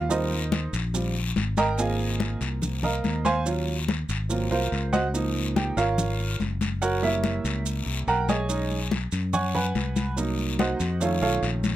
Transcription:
Already playing: D#2
0.09 G3 C4 D#4 F4 A#4 C5 D#5, high conga, long guiro, maracas
0.31 high conga, maracas
0.52 high conga, short guiro, maracas
0.73 A#1, high conga, short guiro, maracas
0.94 G3 C4 F4, high conga, long guiro, maracas
1.15 high conga, maracas
1.36 G#1, high conga, short guiro, maracas
1.57 A#4 D#5 G5 A#5, high conga, short guiro, maracas
1.78 A#3 C4 F4 G#4 D#5 F5 G#5, high conga, long guiro, maracas
1.99 high conga, maracas
2.20 high conga, short guiro, maracas
2.41 C2, high conga, short guiro, maracas
2.62 high conga, low conga, long guiro, maracas
2.83 A#4 D#5 F5 A#5, high conga, low conga, maracas
3.04 D#2, high conga, short guiro, maracas
3.25 C5 F5 G#5 C6, high conga, short guiro, maracas
3.45 F#3 C#4 F4, high conga, long guiro, maracas
3.68 high conga, maracas
3.88 high conga, short guiro, maracas
4.09 G#1, high conga, short guiro, maracas
4.29 F#3 A#3 C4 F4, high conga, long guiro, maracas
4.51 C2 F4 A#4 C5 F5, high conga, maracas
4.72 C#2, high conga, short guiro, maracas
4.93 F#4 C5 D#5 F#5, high conga, short guiro, maracas
5.13 F3 A#3 D#4, high conga, long guiro, maracas
5.35 high conga, maracas
5.56 G4 G5, high conga, short guiro, maracas
5.77 G#1 F4 A#4 C#5 F5, high conga, short guiro, maracas
5.98 high conga, low conga, long guiro, maracas
6.19 high conga, maracas
6.40 F#1, high conga, short guiro, maracas
6.61 high conga, short guiro, maracas
6.82 F#4 A#4 C#5 F#5, high conga, long guiro, maracas
7.02 G3 A#3 E4 A#4 C#5 E5, high conga, maracas
7.24 high conga, short guiro, maracas
7.44 C#2, high conga, short guiro, maracas
7.66 high conga, long guiro, maracas
7.86 C2, high conga, maracas
8.07 B1 A#4 F#5 G5 A#5, high conga, short guiro, maracas
8.29 G#4 C#5 D#5 G#5, high conga, short guiro, maracas
8.49 G#3 C#4 D#4, high conga, long guiro, maracas
8.70 high conga, maracas
8.91 high conga, short guiro, maracas
9.12 F#2, high conga, short guiro, maracas
9.33 C#5 F#5 G#5 C#6, high conga, low conga, long guiro, maracas
9.54 B4 F#5 G#5 B5, high conga, low conga, maracas
9.75 C2, high conga, short guiro, maracas
9.96 high conga, short guiro, maracas
10.16 F#3 A#3 D#4, high conga, long guiro, maracas
10.38 high conga, maracas
10.59 F#4 C5 D#5 F#5, high conga, short guiro, maracas
10.80 F2, high conga, short guiro, maracas
11.00 D#3 A3 C#4 F4 A4 C#5 F5, high conga, long guiro, maracas
11.21 B1 F4 A4 C#5 F5, high conga, maracas
11.42 A#1, high conga, short guiro, maracas
11.64 high conga, short guiro, maracas

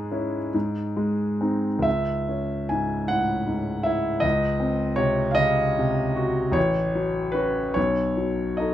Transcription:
Already playing: G#2 G#3 G#4
0.12 C#4 E4
0.54 G#2
0.97 G#3
1.41 C4 D#4
1.79 C#2 E5
2.28 C#4
2.69 G#2 G#5
3.08 A2 F#5
3.47 G#2
3.83 E4 E5
4.20 C#2 D#5
4.60 C4
4.96 C3 C#5
5.31 D#5 F5
5.37 C#3
5.79 C3
6.16 F#4
6.52 A1 C#5
6.95 F#3
7.32 C#4 F#4 B4
7.74 B1 C#5
8.17 F#3
8.57 D#4 A4 D#5

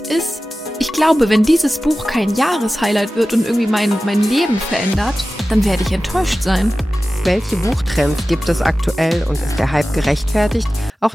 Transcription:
Already playing: G#3 C#4 F#4 B4 D#5, riser
0.05 open hi-hat, shaker
0.19 B3 G#4 A#4 D#5, shaker
0.28 shaker
0.42 shaker
0.51 open hi-hat, shaker
0.65 B3 G#4 A#4 D#5, shaker
0.75 shaker
0.89 high woodblock
0.98 open hi-hat, high woodblock, shaker
1.12 shaker
1.21 shaker
1.35 high woodblock, shaker
1.44 open hi-hat, shaker
1.58 shaker
1.68 shaker
1.82 shaker
1.91 open hi-hat, shaker
2.05 B3 G#4 A#4 D#5, shaker
2.14 high woodblock, shaker
2.28 shaker
2.37 open hi-hat, shaker
2.51 B3 G#4 A#4 D#5, shaker
2.61 shaker
2.84 open hi-hat, shaker
2.98 shaker
3.07 shaker
3.21 shaker
3.30 open hi-hat, shaker
3.45 shaker
3.54 shaker
3.68 shaker
3.77 open hi-hat, shaker
3.91 B3 G#4 A#4 D#5, shaker
4.00 reverse cymbal, shaker
4.14 shaker
4.23 open hi-hat, shaker
4.38 B3 G#4 A#4 F#5, shaker
4.61 B3 G#4 A#4 C#5
4.93 G#1 C#4, kick, closed hi-hat, crash, downlifter, shaker
5.05 F#4, high woodblock, shaker
5.16 closed hi-hat, open hi-hat, shaker
5.31 closed hi-hat, shaker
5.39 kick, snare, closed hi-hat, shaker
5.54 shaker
5.63 G#1, closed hi-hat, open hi-hat, shaker
5.77 snare, shaker
5.86 kick, closed hi-hat, high woodblock, shaker
6.00 G#1
6.09 closed hi-hat, open hi-hat, shaker
6.24 F#1, closed hi-hat, shaker
6.32 kick, snare, closed hi-hat, shaker
6.47 closed hi-hat, shaker
6.56 G#1, closed hi-hat, open hi-hat, shaker
6.70 closed hi-hat, shaker
6.79 kick, closed hi-hat, shaker
6.93 G#1, snare, high woodblock, shaker
7.02 closed hi-hat, open hi-hat, shaker
7.17 shaker
7.25 G#1, kick, snare, closed hi-hat, shaker
7.40 shaker
7.49 G#1, closed hi-hat, open hi-hat, shaker
7.63 snare, shaker
7.72 B1, kick, closed hi-hat, shaker
7.86 B1, snare
7.95 snare, open hi-hat, shaker
8.10 G#1, shaker
8.18 kick, snare, closed hi-hat, shaker
8.33 closed hi-hat, high woodblock, shaker
8.42 snare, closed hi-hat, open hi-hat, high woodblock, shaker
8.56 G#1, shaker
8.65 G#1, kick, closed hi-hat, shaker
8.77 G#4, high woodblock, shaker
8.88 closed hi-hat, open hi-hat, shaker
9.03 closed hi-hat, shaker
9.11 kick, snare, closed hi-hat, shaker
9.26 shaker
9.35 G#1, closed hi-hat, open hi-hat, shaker
9.49 snare, shaker
9.58 kick, closed hi-hat, high woodblock, shaker
9.72 G#1
9.81 closed hi-hat, open hi-hat, shaker
9.96 F#1, closed hi-hat, shaker
10.04 kick, snare, closed hi-hat, shaker
10.19 closed hi-hat, shaker
10.28 G#1, closed hi-hat, open hi-hat, shaker
10.42 closed hi-hat, shaker
10.51 kick, closed hi-hat, shaker
10.65 G#1, snare, high woodblock, shaker
10.74 closed hi-hat, open hi-hat, shaker

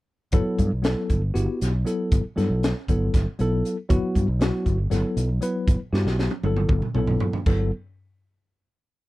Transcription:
0.32 G1 F#3 B3 E4 A4, kick, closed hi-hat
0.46 muted fretless electric bass stroke
0.59 G2, kick, closed hi-hat
0.72 B1
0.82 F#3 B3 E4 A4, snare, closed hi-hat
1.10 G1, kick, closed hi-hat
1.34 G1 B3 E4 F#4 G4, closed hi-hat
1.61 B1, snare, closed hi-hat
1.85 F#3 B3 E4 A4, closed hi-hat
2.12 G1, kick, closed hi-hat
2.36 G2 F#3 B3 E4 A4, snare, closed hi-hat
2.50 B1
2.63 snare, closed hi-hat
2.88 G1 F#3 B3 E4 A4, kick, closed hi-hat
3.14 G1, kick, snare, closed hi-hat
3.39 B1 F#3 B3 E4 A4, closed hi-hat
3.65 closed hi-hat
3.89 G1 F#3 B3 E4 F#4, kick, closed hi-hat
4.15 G2, kick, closed hi-hat
4.28 B1
4.40 F#3 B3 E4 F#4, snare, closed hi-hat
4.66 G1, kick, closed hi-hat
4.90 G1 F#3 B3 E4 A4, snare, closed hi-hat
5.17 B1, closed hi-hat
5.41 F#3 B3 E4 B4, closed hi-hat
5.68 G1, kick, closed hi-hat
5.92 G2 B3 E4 F#4 G4, snare
6.05 B1, snare
6.19 snare
6.30 high tom
6.43 G1 F#3 B3 E4 A4, high tom
6.56 mid tom
6.69 G1, kick, mid tom
6.82 mid tom
6.94 B1 F#3 B3 E4 A4, mid tom
7.07 floor tom
7.20 floor tom
7.33 floor tom
7.46 G1 F#3 B3 E4 A4, kick, crash

